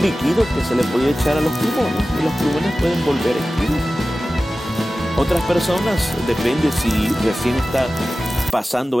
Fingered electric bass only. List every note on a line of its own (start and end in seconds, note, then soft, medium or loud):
0.21 0.38 E2 loud
0.51 0.76 E2 medium
0.81 0.89 F#2 loud
1.01 1.43 B1 loud
1.50 1.67 B2 medium
1.81 2.06 F#2 medium
2.10 2.18 D#2 medium
2.31 2.56 B1 medium
2.60 2.69 D#2 medium
2.79 3.05 E2 loud
3.10 3.27 E2 medium
3.39 3.56 E3 medium
3.68 3.94 E3 medium
4.00 4.16 B1 loud
4.29 4.38 E2 medium
4.38 4.55 A1 loud
4.69 4.86 A2 medium
4.99 5.24 E2 medium
5.28 5.37 C#2 medium
5.48 5.74 A1 medium
5.79 5.87 A1 medium
5.98 6.24 E1 loud
6.29 6.46 E1 medium
6.58 6.75 E2 medium
6.88 7.14 E2 medium
7.19 7.27 B1 loud
7.39 7.81 E1 loud
7.88 8.05 E2 medium
8.18 8.44 B1 medium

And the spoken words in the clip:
líquido que se le podía echar a los plumones y los plumones pueden volver a escribir. Otras personas, depende si recién está pasando